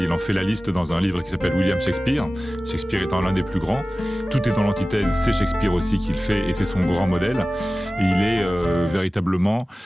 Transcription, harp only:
Already playing: A3 C4 D4 A4
0.11 A#4
0.37 A#3
0.89 A#4
1.15 D4
1.40 C4
1.92 A#4
2.18 A#3
2.69 A#4
2.95 C4
3.21 D4
3.74 A4
3.98 A3
4.50 A4
4.76 C4
5.02 C4
5.54 A4
5.80 A3
6.31 A4
6.57 C4
6.82 C4
7.34 A4
7.60 A3
8.11 A4
8.37 C4
8.63 C4

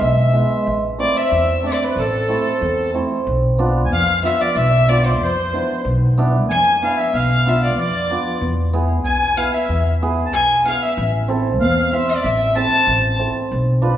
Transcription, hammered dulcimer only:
Already playing: G#3
0.33 G#3 B3 E4
0.98 A3 C4 E4
1.62 A3 C4 D4
2.29 A3 C4 E4
2.94 A3 C4 E4
3.58 B3 D4 F4
4.23 B3 D4 F4
4.88 B3 D4 F4
5.53 B3 D4 E4
6.18 B3 D4 E4
6.83 B3 D4 E4
7.46 B3 D4 F4
8.10 B3 D4 F4
8.73 B3 E4 G#4
9.37 B3 E4 B4
10.02 B3 E4 G#4
10.65 B3 E4 G#4
11.28 C4 E4 A4
11.92 C4 E4 C5
12.56 C4 E4 A4
13.19 C4 E4 A4
13.82 D4 F4 B4

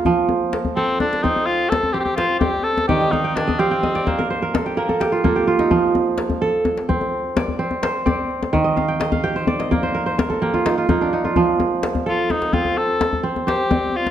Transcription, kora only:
Already playing: A#3 F4 A#4
0.06 F3
0.77 A4
1.24 C4
1.94 C4
2.18 C5
2.41 C4 D5
2.89 D#3 D5
3.01 D#5
3.13 F5
3.24 G5
3.36 D5
3.47 D#5
3.59 G4 F5
3.71 G5
3.83 D#5
3.95 D5
4.07 A#3 C5
4.18 A#4
4.30 C5
4.42 A#4
4.54 A4
4.66 G4
4.77 A#3 A#4
4.89 A4
5.00 G4
5.12 F4
5.24 A#3 A4
5.36 G4
5.47 F4
5.59 D#4
5.71 F3
6.42 A4
6.89 C4
7.36 D5
7.59 C4
7.83 C5
8.06 C4 D5
8.53 D#3
8.64 D#5
8.76 F5
8.88 G5
9.00 D#5
9.12 F5
9.23 G4 G5
9.36 C5
9.47 D5
9.59 D#5
9.71 A#3 D5
9.83 C5
9.95 A#4
10.06 C5
10.18 A#4
10.30 A4
10.42 A#3 G4
10.54 F4
10.66 D#4
10.78 F4
10.89 A#3 D#4
11.01 D4
11.13 D#4
11.25 F4
11.36 F3
12.06 A4
12.53 C4
13.23 C4
13.47 C5
13.70 C4 D5

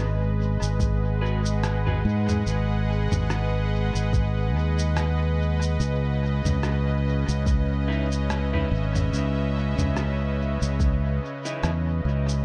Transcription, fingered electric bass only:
Already playing: G#1
0.62 G#1
2.05 G#2
2.47 G#1
3.12 G#1
3.95 G#1
4.55 D#2
5.80 C#2
6.45 C#2
7.28 C#2
8.71 G#1
9.13 C#2
9.78 C#2
10.62 C#2
11.63 E2
12.05 C#2

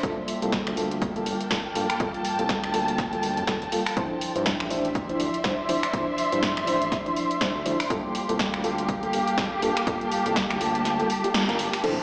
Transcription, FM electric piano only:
0.03 G3 A#3 F4 A4
0.42 G3 A#3 F4 A4
0.77 G3 A#3 F4 A4
1.16 G3 A#3 F4 A4
1.50 G3 A#3 F4 A4
1.75 G3 A#3 F4 A4
2.00 G3 A#3 F4 A4
2.39 G3 A#3 F4 A4
2.73 G3 A#3 F4 A4
3.12 G3 A#3 F4 A4
3.47 G3 A#3 F4 A4
3.72 G3 A#3 F4 A4
3.96 F3 D4 E4 C5
4.35 F3 D4 E4 C5
4.70 F3 D4 E4 C5
5.09 F3 D4 E4 C5
5.44 F3 D4 E4 C5
5.68 F3 D4 E4 C5
5.93 F3 D4 E4 C5
6.32 F3 D4 E4 C5
6.67 F3 D4 E4 C5
7.06 F3 D4 E4 C5
7.41 F3 D4 E4 C5
7.65 F3 D4 E4 C5
7.90 G3 A#3 F4 A4
8.29 G3 A#3 F4 A4
8.64 G3 A#3 F4 A4
9.03 G3 A#3 F4 A4
9.37 G3 A#3 F4 A4
9.62 G3 A#3 F4 A4
9.87 G3 A#3 F4 A4
10.26 G3 A#3 F4 A4
10.60 G3 A#3 F4 A4
10.99 G3 A#3 F4 A4
11.24 G3 A#3 F4 G4
11.48 G3 A#3 F4 A#4
11.83 F3 D4 E4 C5

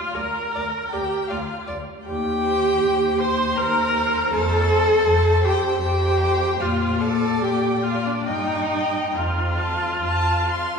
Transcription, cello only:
0.16 D2
0.56 D2
0.95 D2
1.32 D2
1.69 D2
2.07 D#2
2.84 D#2
3.58 D#2
4.32 F2
5.06 F2
5.81 F2
6.61 A#2
7.40 A#2
8.26 G2
9.14 F2
10.04 F2

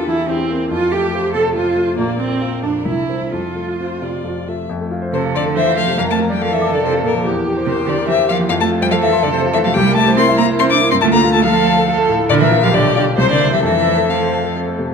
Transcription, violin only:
Already playing: A4
0.29 G4
0.70 A4
1.12 C5
1.55 C5
1.97 D5
2.41 A#4
3.33 A4
3.78 C5
4.02 D5
4.48 E5
5.14 C5
5.36 D5
5.56 E5
5.77 F5
5.98 F5
6.10 A5
6.33 G5
6.42 F5
6.53 E5
6.75 D5
6.84 C5
7.05 A#4
7.67 C5
7.89 D5
8.08 E5
8.29 F5
8.49 F5
8.61 A5
8.82 G5
8.91 F5
9.02 E5
9.23 D5
9.33 C5
9.53 E5
9.65 F5
9.74 G5
9.96 A5
10.17 C6
10.38 A#5
10.59 C6
10.70 D6
10.91 C6
11.01 A5
11.12 A#5
11.33 A5
11.44 F5
12.29 D5
12.41 E5
12.63 F5
12.74 D5
12.96 D5
13.19 C5
13.31 D5
13.53 E5
13.64 E5
14.10 F5

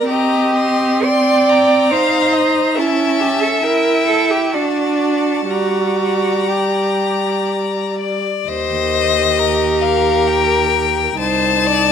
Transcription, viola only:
0.09 C4
1.91 D#4
2.78 C#4
3.64 E4
4.55 D4
5.48 G3
8.48 G4
11.19 D#4

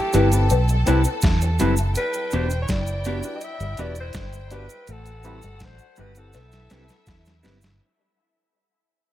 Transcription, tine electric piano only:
0.13 C4 E4 G4 B4
0.33 C4 E4 G4 B4
0.86 C4 E4 G4 B4
1.42 G4 B4
1.60 C4 E4 G4 B4
2.33 D4 F#4 G4 B4
3.06 D4 F#4 G4 B4
3.25 D4 F#4 G4 B4
3.78 D4 F#4 G4 B4
4.51 D4 F#4 G4 B4
5.24 C4 E4 G4 B4
5.98 C4 E4 G4 B4
6.17 C4 E4 G4 B4
6.71 C4 E4 G4 B4
7.26 G4 B4
7.44 C4 E4 G4 B4

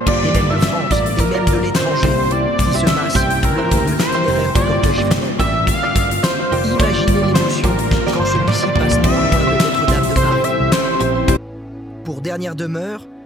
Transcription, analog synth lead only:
0.08 D5
0.50 E5
0.92 D5
1.20 A#4
1.76 C5
2.32 D5
2.75 E5
3.16 G5
3.44 A#4
4.00 C5
4.56 D5
5.39 E5
5.66 F5
6.23 C5
6.78 D5
7.34 C5
7.63 A#4
8.20 C5
8.48 D5
9.04 E5
10.17 C5
10.44 E5
10.72 C5
11.28 C5

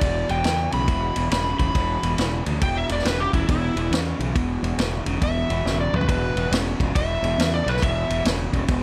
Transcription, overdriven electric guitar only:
0.01 E2 B2
0.30 E2 B2
0.45 E2 C#3
0.73 E2 C#3
0.88 E2 B2
1.16 E2 B2
1.31 E2 C#3
1.60 E2 C#3
1.75 E2 B2
2.03 E2 B2
2.19 E2 C#3
2.46 E2 C#3
2.62 E2 B2
2.90 E2 B2
3.05 E2 C#3
3.34 E2 C#3
3.49 E2 B2
3.77 E2 B2
3.92 E2 C#3
4.21 E2 C#3
4.36 E2 B2
4.64 E2 B2
4.79 E2 C#3
5.07 E2 C#3
5.22 E2 B2
5.50 E2 B2
5.65 E2 C#3
5.93 E2 C#3
6.09 E2 B2
6.37 E2 B2
6.52 E2 C#3
6.80 E2 C#3
6.95 E2 B2
7.23 E2 B2
7.39 E2 C#3
7.66 E2 C#3
7.82 E2 B2
8.10 E2 B2
8.25 E2 C#3
8.52 E2 C#3
8.68 E2 B2

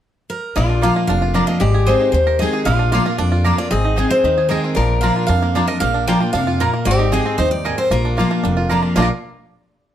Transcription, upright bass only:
0.56 A#1
1.08 F1
1.61 G#1
2.13 D#2
2.66 A#1
3.19 F2
3.71 G#1
4.24 D#2
4.77 A#1
5.29 F2
5.82 A#1
6.34 F2
6.86 G#1
7.38 D#2
7.91 A#1
8.43 F1
8.96 A#1

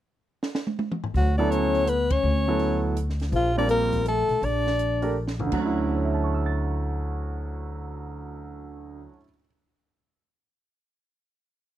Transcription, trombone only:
1.16 F#3
1.37 D4
1.51 C#4
1.87 B3
2.11 C#4
3.32 F3
3.56 D4
3.69 A#3
4.05 A3
4.43 D4

